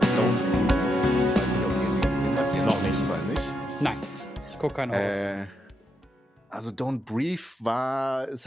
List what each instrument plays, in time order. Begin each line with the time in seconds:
Already playing: grand piano B2 C#4 F#4 B4 C#5, analog polysynth C#3 B3 F#4, string machine F#3 B3 C#4 F#4
0.03 slap bass B2, snare, closed hi-hat, tambourine
0.36 closed hi-hat
0.53 slap bass B1
0.69 analog polysynth G#3 E4 G#4, grand piano C#4 F#4 B4 C#5, kick, closed hi-hat
1.02 slap bass C#2, analog polysynth C#3 B3 F#4, closed hi-hat
1.19 closed hi-hat
1.36 slap bass B1, snare, closed hi-hat, tambourine
1.70 slap bass C2, open hi-hat
2.02 slap bass C#2, grand piano C#3 C#4 F4 G#4 C#5, string machine F3 G#3 F4, kick, closed hi-hat
2.36 grand piano C#4 F4 G#4 C#5, closed hi-hat
2.53 slap bass C#3
2.69 snare, closed hi-hat, tambourine
2.86 slap bass C#2
3.03 slap bass C#3, closed hi-hat
3.36 slap bass C#3, grand piano C#4 F4 G#4 C#5, kick, closed hi-hat
3.69 closed hi-hat
3.86 slap bass C#2
4.03 slap bass C#3, snare, closed hi-hat, tambourine
4.20 grand piano B4 F5
4.36 slap bass C#2, grand piano D#5 G#5, kick, open hi-hat
4.53 slap bass F1, grand piano B4 F5, closed hi-hat
4.69 slap bass F#1, string machine F#3 A3 F#4, grand piano C#4 F#4 A4 C#5, kick, closed hi-hat
5.02 slap bass F#1, grand piano C#4 F#4 A4 D#5, closed hi-hat
5.10 grand piano E5
5.36 slap bass F#2, snare, closed hi-hat, tambourine
5.70 kick, closed hi-hat
5.86 slap bass F#1
6.02 grand piano C#4 F#4 A4 B4, kick, high tom
6.36 slap bass G#1, grand piano E5, mid tom
6.70 slap bass F#1, grand piano F#5, mid tom
6.86 grand piano A5, mid tom
7.03 slap bass F1, grand piano B5, floor tom
7.20 floor tom